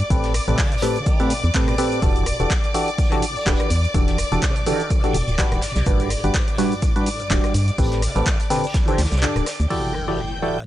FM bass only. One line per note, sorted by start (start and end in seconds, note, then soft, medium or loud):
0.10 0.40 A1 loud
0.48 0.55 A1 medium
1.44 1.51 E2 medium
2.02 2.32 E1 loud
2.40 2.47 E1 medium
3.46 3.55 D1 medium
3.70 3.87 E2 medium
3.94 4.24 E1 loud
4.32 4.39 E1 medium
5.14 5.23 E1 medium
5.28 5.42 D1 medium
5.52 5.59 D1 medium
5.76 5.83 B1 medium
5.86 6.16 G1 loud
6.24 6.31 G1 medium
7.30 7.39 D1 medium
7.54 7.71 G2 medium
7.78 8.08 A1 loud
8.16 8.23 A1 medium
8.98 9.07 D2 medium
9.12 9.26 C2 medium
9.36 9.43 D1 medium
9.60 9.67 D2 loud